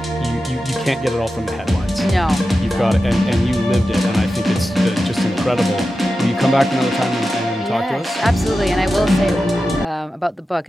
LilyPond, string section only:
\new Staff \with { instrumentName = "String section" } { \time 4/4 \key g \minor \tempo 4 = 146 <ees, ees bes f' bes'>1 | <g, g bes a' d''>1~ | <g, g bes a' d''>1 | <bes, f c' bes' f''>1~ |
<bes, f c' bes' f''>1 | <d' g' d''>1 | }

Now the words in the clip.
you, you, you can't get it all from the headlines. no. You've no. got it, and, and you lived it, and I think it's uh, just incredible. Will you come back another time and, and talk to yes, us? absolutely. And I will say, um, about the book.